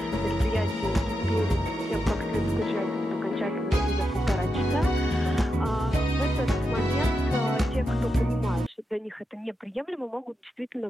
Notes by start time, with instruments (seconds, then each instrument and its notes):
Already playing: tonewheel organ E3 A#3 G#4, grand piano G#3 A#3 C#4 E4, string section A#4 A#5
0.00 muted clean electric guitar stroke
0.12 fingered electric bass F#1, grand piano G#3 A#3 C#4 E4, clean electric guitar E4 G#4 A#4, open hi-hat, high conga, low conga, shaker
0.27 muted clean electric guitar stroke, snare, low conga, shaker
0.39 muted clean electric guitar stroke, kick, closed hi-hat, shaker
0.55 fingered electric bass F#2, clean electric guitar E4 G#4 A#4, shaker
0.68 muted clean electric guitar stroke, open hi-hat, high conga, shaker
0.82 fingered electric bass G#1, grand piano G#3 A#3 C#4 E4, muted clean electric guitar stroke, shaker
0.95 muted clean electric guitar stroke, kick, snare, clap, closed hi-hat, muted conga, shaker
1.09 clean electric guitar E4 G#4 A#4, high conga, shaker
1.21 fingered electric bass F#2, clean electric guitar E4 G#4 C#5, tonewheel organ F#4, open hi-hat
1.37 grand piano G#3 A#3 C#4 D#4, muted clean electric guitar stroke, shaker
1.50 fingered electric bass F#1, muted clean electric guitar stroke, kick, closed hi-hat, muted conga, shaker
1.65 clean electric guitar E4 G#4 C#5, shaker
1.79 clean electric guitar E4 G#4 C#5, open hi-hat, shaker
1.93 fingered electric bass G#1, muted clean electric guitar stroke, shaker
2.06 grand piano G#3 A#3 C#4 D#4, muted clean electric guitar stroke, kick, snare, clap, closed hi-hat, shaker
2.21 muted clean electric guitar stroke, low conga, shaker
2.33 fingered electric bass F#1, clean electric guitar E4 G#4 A#4, open hi-hat, high conga, low conga, shaker
2.48 muted clean electric guitar stroke, low conga, shaker
2.60 grand piano G#3 A3 C#4 E4, muted clean electric guitar stroke
2.67 grand piano A#3
2.77 clean electric guitar E4 G#4 C#5
2.90 muted clean electric guitar stroke
3.04 muted clean electric guitar stroke
3.31 grand piano G#3 A#3 C#4 E4, muted clean electric guitar stroke
3.44 clean electric guitar E4 G#4 A#4
3.60 muted clean electric guitar stroke
3.72 fingered electric bass C#2, tonewheel organ C#3 B3 F#4, clean electric guitar C#4 F#4 B4, string section G#4 G#5, kick, crash, muted conga, shaker
3.87 muted clean electric guitar stroke, muted conga, shaker
4.00 clean electric guitar C#4 F#4 B4, open hi-hat, shaker
4.14 fingered electric bass B1, clean electric guitar C#4 F#4 B4, string section F#4 F#5, shaker
4.27 fingered electric bass G#1, grand piano G#3 B3 D#4 F#4, kick, snare, clap, closed hi-hat, muted conga, shaker
4.42 muted clean electric guitar stroke, low conga, shaker
4.54 fingered electric bass F#1, grand piano G#3 B3 D#4 F#4, clean electric guitar C#4 F#4 B4, string section G#4 G#5, open hi-hat, high conga, low conga
4.70 clean electric guitar C#4 F#4 B4, snare, shaker
4.82 fingered electric bass C#2, grand piano G#3 B3 D#4 F#4, clean electric guitar C#4 F#4 B4, string section F#4 F#5, kick, closed hi-hat, muted conga, shaker
4.97 muted clean electric guitar stroke, shaker
5.11 fingered electric bass D#2, muted clean electric guitar stroke, open hi-hat, high conga, shaker
5.25 clean electric guitar C#4 F#4 C#5, shaker
5.38 muted clean electric guitar stroke, kick, snare, clap, closed hi-hat, shaker
5.53 fingered electric bass D#2, clean electric guitar C#4 F#4 B4, high conga, shaker
5.65 fingered electric bass A#1, muted clean electric guitar stroke, open hi-hat, shaker
5.79 fingered electric bass B1, muted clean electric guitar stroke, shaker
5.93 fingered electric bass C#2, clean electric guitar C#4 F#4 B4, string section D#4 D#5, kick, closed hi-hat, shaker
6.08 muted clean electric guitar stroke, muted conga, shaker
6.21 clean electric guitar C#4 F#4 B4, open hi-hat, shaker
6.35 fingered electric bass B1, clean electric guitar C#4 F#4 B4, shaker
6.48 fingered electric bass G#1, grand piano G#3 B3 D#4 F#4, string section C#4 C#5, muted clean electric guitar stroke, kick, snare, clap, closed hi-hat, muted conga, shaker
6.62 string section D#4 D#5, muted clean electric guitar stroke, low conga, shaker
6.75 fingered electric bass F#1, grand piano G#3 B3 D#4 F#4, clean electric guitar C#4 F#4 B4, string section E4 E5, open hi-hat, high conga, low conga
6.90 clean electric guitar C#4 F#4 B4, snare, shaker
7.03 grand piano G#3 B3 D#4 F#4, clean electric guitar C#4 F#4 C#5, kick, closed hi-hat, muted conga, shaker
7.18 fingered electric bass C#2, muted clean electric guitar stroke, shaker
7.30 fingered electric bass C#3, string section F#4 F#5, muted clean electric guitar stroke, open hi-hat, high conga, shaker
7.46 clean electric guitar C#4 F#4 B4, shaker
7.59 muted clean electric guitar stroke, kick, snare, clap, closed hi-hat, muted conga, shaker
7.73 fingered electric bass C#2, muted clean electric guitar stroke, muted conga, high conga, shaker
7.86 fingered electric bass B1, tonewheel organ B2 A#3 D#4, grand piano A#3 C#4 D#4 F#4, open hi-hat, shaker
8.01 fingered electric bass A#1, muted clean electric guitar stroke, shaker
8.14 fingered electric bass B1, clean electric guitar D#4 F#4 A#4, kick, closed hi-hat, muted conga, shaker
8.29 muted clean electric guitar stroke, muted conga, shaker
8.42 clean electric guitar D#4 F#4 A#4, open hi-hat, shaker
8.57 fingered electric bass A#1, clean electric guitar D#4 F#4 A#4, shaker